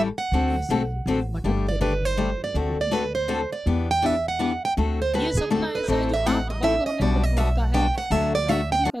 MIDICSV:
0, 0, Header, 1, 4, 480
1, 0, Start_track
1, 0, Key_signature, 1, "major"
1, 0, Tempo, 370599
1, 424, Time_signature, 3, 2, 24, 8
1, 11529, End_track
2, 0, Start_track
2, 0, Title_t, "Steel-string acoustic guitar"
2, 0, Program_c, 0, 25
2, 234, Note_on_c, 0, 78, 89
2, 1625, Note_off_c, 0, 78, 0
2, 2182, Note_on_c, 0, 74, 72
2, 2346, Note_off_c, 0, 74, 0
2, 2356, Note_on_c, 0, 71, 61
2, 2659, Note_off_c, 0, 71, 0
2, 2659, Note_on_c, 0, 72, 70
2, 3130, Note_off_c, 0, 72, 0
2, 3158, Note_on_c, 0, 74, 82
2, 3314, Note_off_c, 0, 74, 0
2, 3639, Note_on_c, 0, 74, 77
2, 3795, Note_off_c, 0, 74, 0
2, 3795, Note_on_c, 0, 71, 65
2, 4072, Note_off_c, 0, 71, 0
2, 4077, Note_on_c, 0, 72, 80
2, 4525, Note_off_c, 0, 72, 0
2, 4565, Note_on_c, 0, 74, 79
2, 4737, Note_off_c, 0, 74, 0
2, 5063, Note_on_c, 0, 79, 93
2, 5257, Note_off_c, 0, 79, 0
2, 5257, Note_on_c, 0, 76, 67
2, 5530, Note_off_c, 0, 76, 0
2, 5548, Note_on_c, 0, 78, 82
2, 5982, Note_off_c, 0, 78, 0
2, 6022, Note_on_c, 0, 79, 86
2, 6124, Note_off_c, 0, 79, 0
2, 6498, Note_on_c, 0, 72, 83
2, 6664, Note_off_c, 0, 72, 0
2, 6670, Note_on_c, 0, 71, 60
2, 6957, Note_off_c, 0, 71, 0
2, 6960, Note_on_c, 0, 68, 69
2, 7135, Note_off_c, 0, 68, 0
2, 7144, Note_on_c, 0, 69, 76
2, 7435, Note_off_c, 0, 69, 0
2, 7449, Note_on_c, 0, 71, 80
2, 7620, Note_off_c, 0, 71, 0
2, 7946, Note_on_c, 0, 76, 91
2, 8116, Note_off_c, 0, 76, 0
2, 8116, Note_on_c, 0, 78, 84
2, 8401, Note_off_c, 0, 78, 0
2, 8420, Note_on_c, 0, 75, 81
2, 8586, Note_off_c, 0, 75, 0
2, 8601, Note_on_c, 0, 76, 90
2, 8881, Note_off_c, 0, 76, 0
2, 8886, Note_on_c, 0, 75, 88
2, 9059, Note_off_c, 0, 75, 0
2, 9092, Note_on_c, 0, 74, 74
2, 9371, Note_off_c, 0, 74, 0
2, 9371, Note_on_c, 0, 75, 87
2, 9556, Note_off_c, 0, 75, 0
2, 9556, Note_on_c, 0, 76, 81
2, 9841, Note_off_c, 0, 76, 0
2, 9841, Note_on_c, 0, 78, 102
2, 10018, Note_off_c, 0, 78, 0
2, 10031, Note_on_c, 0, 79, 94
2, 10320, Note_off_c, 0, 79, 0
2, 10331, Note_on_c, 0, 78, 93
2, 10514, Note_off_c, 0, 78, 0
2, 10514, Note_on_c, 0, 76, 84
2, 10802, Note_off_c, 0, 76, 0
2, 10814, Note_on_c, 0, 74, 97
2, 10999, Note_off_c, 0, 74, 0
2, 10999, Note_on_c, 0, 76, 89
2, 11285, Note_off_c, 0, 76, 0
2, 11295, Note_on_c, 0, 79, 101
2, 11461, Note_off_c, 0, 79, 0
2, 11461, Note_on_c, 0, 78, 86
2, 11529, Note_off_c, 0, 78, 0
2, 11529, End_track
3, 0, Start_track
3, 0, Title_t, "Steel-string acoustic guitar"
3, 0, Program_c, 1, 25
3, 428, Note_on_c, 1, 50, 56
3, 432, Note_on_c, 1, 57, 58
3, 437, Note_on_c, 1, 60, 64
3, 439, Note_on_c, 1, 66, 70
3, 442, Note_on_c, 1, 69, 58
3, 700, Note_off_c, 1, 50, 0
3, 701, Note_off_c, 1, 57, 0
3, 704, Note_off_c, 1, 60, 0
3, 705, Note_off_c, 1, 66, 0
3, 706, Note_off_c, 1, 69, 0
3, 907, Note_on_c, 1, 50, 76
3, 912, Note_on_c, 1, 60, 73
3, 914, Note_on_c, 1, 57, 81
3, 916, Note_on_c, 1, 66, 83
3, 918, Note_on_c, 1, 69, 88
3, 1050, Note_off_c, 1, 50, 0
3, 1052, Note_off_c, 1, 60, 0
3, 1054, Note_off_c, 1, 57, 0
3, 1054, Note_off_c, 1, 66, 0
3, 1055, Note_off_c, 1, 69, 0
3, 1388, Note_on_c, 1, 50, 69
3, 1396, Note_on_c, 1, 60, 83
3, 1399, Note_on_c, 1, 57, 81
3, 1402, Note_on_c, 1, 66, 79
3, 1404, Note_on_c, 1, 69, 81
3, 1530, Note_off_c, 1, 50, 0
3, 1534, Note_off_c, 1, 60, 0
3, 1535, Note_off_c, 1, 57, 0
3, 1537, Note_off_c, 1, 66, 0
3, 1538, Note_off_c, 1, 69, 0
3, 1867, Note_on_c, 1, 55, 57
3, 1872, Note_on_c, 1, 57, 56
3, 1877, Note_on_c, 1, 62, 67
3, 1884, Note_on_c, 1, 67, 64
3, 2138, Note_off_c, 1, 55, 0
3, 2141, Note_off_c, 1, 57, 0
3, 2143, Note_off_c, 1, 62, 0
3, 2147, Note_off_c, 1, 67, 0
3, 2339, Note_on_c, 1, 55, 70
3, 2344, Note_on_c, 1, 57, 80
3, 2345, Note_on_c, 1, 62, 76
3, 2347, Note_on_c, 1, 67, 91
3, 2485, Note_off_c, 1, 55, 0
3, 2488, Note_off_c, 1, 57, 0
3, 2488, Note_off_c, 1, 62, 0
3, 2489, Note_off_c, 1, 67, 0
3, 2815, Note_on_c, 1, 55, 83
3, 2816, Note_on_c, 1, 57, 74
3, 2822, Note_on_c, 1, 62, 74
3, 2825, Note_on_c, 1, 67, 77
3, 2963, Note_off_c, 1, 55, 0
3, 2963, Note_off_c, 1, 57, 0
3, 2966, Note_off_c, 1, 62, 0
3, 2968, Note_off_c, 1, 67, 0
3, 3301, Note_on_c, 1, 50, 52
3, 3308, Note_on_c, 1, 57, 61
3, 3308, Note_on_c, 1, 60, 58
3, 3316, Note_on_c, 1, 69, 62
3, 3317, Note_on_c, 1, 66, 68
3, 3575, Note_off_c, 1, 50, 0
3, 3578, Note_off_c, 1, 57, 0
3, 3578, Note_off_c, 1, 60, 0
3, 3582, Note_off_c, 1, 69, 0
3, 3583, Note_off_c, 1, 66, 0
3, 3772, Note_on_c, 1, 50, 75
3, 3776, Note_on_c, 1, 57, 81
3, 3777, Note_on_c, 1, 60, 73
3, 3783, Note_on_c, 1, 66, 72
3, 3786, Note_on_c, 1, 69, 80
3, 3921, Note_off_c, 1, 50, 0
3, 3923, Note_off_c, 1, 57, 0
3, 3923, Note_off_c, 1, 60, 0
3, 3927, Note_off_c, 1, 66, 0
3, 3928, Note_off_c, 1, 69, 0
3, 4249, Note_on_c, 1, 50, 79
3, 4254, Note_on_c, 1, 57, 72
3, 4257, Note_on_c, 1, 66, 83
3, 4259, Note_on_c, 1, 60, 83
3, 4259, Note_on_c, 1, 69, 81
3, 4399, Note_off_c, 1, 50, 0
3, 4402, Note_off_c, 1, 57, 0
3, 4404, Note_off_c, 1, 60, 0
3, 4404, Note_off_c, 1, 66, 0
3, 4404, Note_off_c, 1, 69, 0
3, 4745, Note_on_c, 1, 52, 54
3, 4752, Note_on_c, 1, 59, 72
3, 4753, Note_on_c, 1, 62, 61
3, 4759, Note_on_c, 1, 67, 68
3, 5017, Note_off_c, 1, 52, 0
3, 5020, Note_off_c, 1, 59, 0
3, 5021, Note_off_c, 1, 62, 0
3, 5024, Note_off_c, 1, 67, 0
3, 5208, Note_on_c, 1, 52, 75
3, 5211, Note_on_c, 1, 59, 79
3, 5219, Note_on_c, 1, 62, 84
3, 5223, Note_on_c, 1, 67, 72
3, 5359, Note_off_c, 1, 52, 0
3, 5361, Note_off_c, 1, 59, 0
3, 5365, Note_off_c, 1, 62, 0
3, 5366, Note_off_c, 1, 67, 0
3, 5688, Note_on_c, 1, 52, 76
3, 5696, Note_on_c, 1, 62, 84
3, 5698, Note_on_c, 1, 59, 76
3, 5706, Note_on_c, 1, 67, 79
3, 5839, Note_off_c, 1, 52, 0
3, 5843, Note_off_c, 1, 62, 0
3, 5844, Note_off_c, 1, 59, 0
3, 5848, Note_off_c, 1, 67, 0
3, 6182, Note_on_c, 1, 50, 67
3, 6182, Note_on_c, 1, 57, 59
3, 6182, Note_on_c, 1, 60, 61
3, 6188, Note_on_c, 1, 66, 70
3, 6197, Note_on_c, 1, 69, 71
3, 6455, Note_off_c, 1, 57, 0
3, 6456, Note_off_c, 1, 50, 0
3, 6456, Note_off_c, 1, 60, 0
3, 6458, Note_off_c, 1, 66, 0
3, 6463, Note_off_c, 1, 69, 0
3, 6650, Note_on_c, 1, 57, 80
3, 6652, Note_on_c, 1, 50, 66
3, 6657, Note_on_c, 1, 60, 78
3, 6661, Note_on_c, 1, 66, 78
3, 6669, Note_on_c, 1, 69, 85
3, 6800, Note_off_c, 1, 57, 0
3, 6801, Note_off_c, 1, 50, 0
3, 6804, Note_off_c, 1, 60, 0
3, 6806, Note_off_c, 1, 66, 0
3, 6810, Note_off_c, 1, 69, 0
3, 7127, Note_on_c, 1, 50, 75
3, 7131, Note_on_c, 1, 57, 76
3, 7133, Note_on_c, 1, 60, 79
3, 7143, Note_on_c, 1, 66, 69
3, 7144, Note_on_c, 1, 69, 79
3, 7280, Note_off_c, 1, 50, 0
3, 7281, Note_off_c, 1, 57, 0
3, 7282, Note_off_c, 1, 60, 0
3, 7287, Note_off_c, 1, 66, 0
3, 7288, Note_off_c, 1, 69, 0
3, 7614, Note_on_c, 1, 52, 64
3, 7620, Note_on_c, 1, 57, 60
3, 7624, Note_on_c, 1, 60, 58
3, 7628, Note_on_c, 1, 64, 64
3, 7635, Note_on_c, 1, 69, 73
3, 7892, Note_off_c, 1, 52, 0
3, 7895, Note_off_c, 1, 57, 0
3, 7897, Note_off_c, 1, 60, 0
3, 7899, Note_off_c, 1, 64, 0
3, 7903, Note_off_c, 1, 69, 0
3, 8106, Note_on_c, 1, 52, 63
3, 8113, Note_on_c, 1, 57, 79
3, 8113, Note_on_c, 1, 64, 83
3, 8116, Note_on_c, 1, 60, 90
3, 8120, Note_on_c, 1, 69, 79
3, 8249, Note_off_c, 1, 52, 0
3, 8253, Note_off_c, 1, 57, 0
3, 8253, Note_off_c, 1, 64, 0
3, 8255, Note_off_c, 1, 60, 0
3, 8257, Note_off_c, 1, 69, 0
3, 8580, Note_on_c, 1, 52, 73
3, 8583, Note_on_c, 1, 57, 80
3, 8585, Note_on_c, 1, 60, 80
3, 8589, Note_on_c, 1, 64, 77
3, 8592, Note_on_c, 1, 69, 78
3, 8727, Note_off_c, 1, 52, 0
3, 8728, Note_off_c, 1, 57, 0
3, 8729, Note_off_c, 1, 60, 0
3, 8731, Note_off_c, 1, 64, 0
3, 8733, Note_off_c, 1, 69, 0
3, 9074, Note_on_c, 1, 47, 56
3, 9079, Note_on_c, 1, 59, 64
3, 9081, Note_on_c, 1, 55, 63
3, 9082, Note_on_c, 1, 62, 71
3, 9086, Note_on_c, 1, 66, 68
3, 9343, Note_off_c, 1, 47, 0
3, 9346, Note_off_c, 1, 59, 0
3, 9347, Note_off_c, 1, 55, 0
3, 9348, Note_off_c, 1, 62, 0
3, 9349, Note_off_c, 1, 66, 0
3, 9540, Note_on_c, 1, 55, 82
3, 9541, Note_on_c, 1, 47, 74
3, 9543, Note_on_c, 1, 59, 83
3, 9544, Note_on_c, 1, 62, 94
3, 9552, Note_on_c, 1, 66, 89
3, 9688, Note_off_c, 1, 47, 0
3, 9688, Note_off_c, 1, 55, 0
3, 9689, Note_off_c, 1, 59, 0
3, 9690, Note_off_c, 1, 62, 0
3, 9694, Note_off_c, 1, 66, 0
3, 10021, Note_on_c, 1, 47, 79
3, 10022, Note_on_c, 1, 55, 75
3, 10028, Note_on_c, 1, 59, 76
3, 10029, Note_on_c, 1, 66, 80
3, 10030, Note_on_c, 1, 62, 78
3, 10168, Note_off_c, 1, 47, 0
3, 10169, Note_off_c, 1, 55, 0
3, 10172, Note_off_c, 1, 59, 0
3, 10172, Note_off_c, 1, 66, 0
3, 10173, Note_off_c, 1, 62, 0
3, 10501, Note_on_c, 1, 50, 65
3, 10503, Note_on_c, 1, 54, 69
3, 10505, Note_on_c, 1, 62, 65
3, 10507, Note_on_c, 1, 57, 70
3, 10514, Note_on_c, 1, 66, 67
3, 10778, Note_off_c, 1, 50, 0
3, 10779, Note_off_c, 1, 54, 0
3, 10780, Note_off_c, 1, 62, 0
3, 10781, Note_off_c, 1, 57, 0
3, 10784, Note_off_c, 1, 66, 0
3, 10987, Note_on_c, 1, 50, 80
3, 10990, Note_on_c, 1, 54, 84
3, 10992, Note_on_c, 1, 57, 82
3, 10999, Note_on_c, 1, 62, 76
3, 11000, Note_on_c, 1, 66, 92
3, 11132, Note_off_c, 1, 50, 0
3, 11134, Note_off_c, 1, 54, 0
3, 11135, Note_off_c, 1, 57, 0
3, 11138, Note_off_c, 1, 62, 0
3, 11139, Note_off_c, 1, 66, 0
3, 11465, Note_on_c, 1, 50, 81
3, 11467, Note_on_c, 1, 54, 83
3, 11474, Note_on_c, 1, 57, 84
3, 11482, Note_on_c, 1, 62, 85
3, 11482, Note_on_c, 1, 66, 91
3, 11529, Note_off_c, 1, 50, 0
3, 11529, Note_off_c, 1, 54, 0
3, 11529, Note_off_c, 1, 57, 0
3, 11529, Note_off_c, 1, 62, 0
3, 11529, Note_off_c, 1, 66, 0
3, 11529, End_track
4, 0, Start_track
4, 0, Title_t, "Upright bass"
4, 0, Program_c, 2, 32
4, 407, Note_on_c, 2, 38, 75
4, 797, Note_off_c, 2, 38, 0
4, 891, Note_on_c, 2, 35, 73
4, 1303, Note_off_c, 2, 35, 0
4, 1368, Note_on_c, 2, 33, 82
4, 1782, Note_off_c, 2, 33, 0
4, 1863, Note_on_c, 2, 31, 73
4, 3013, Note_off_c, 2, 31, 0
4, 3293, Note_on_c, 2, 38, 77
4, 4448, Note_off_c, 2, 38, 0
4, 4739, Note_on_c, 2, 40, 78
4, 5892, Note_off_c, 2, 40, 0
4, 6178, Note_on_c, 2, 38, 76
4, 7332, Note_off_c, 2, 38, 0
4, 7620, Note_on_c, 2, 33, 79
4, 8774, Note_off_c, 2, 33, 0
4, 9063, Note_on_c, 2, 35, 84
4, 10217, Note_off_c, 2, 35, 0
4, 10496, Note_on_c, 2, 38, 90
4, 11529, Note_off_c, 2, 38, 0
4, 11529, End_track
0, 0, End_of_file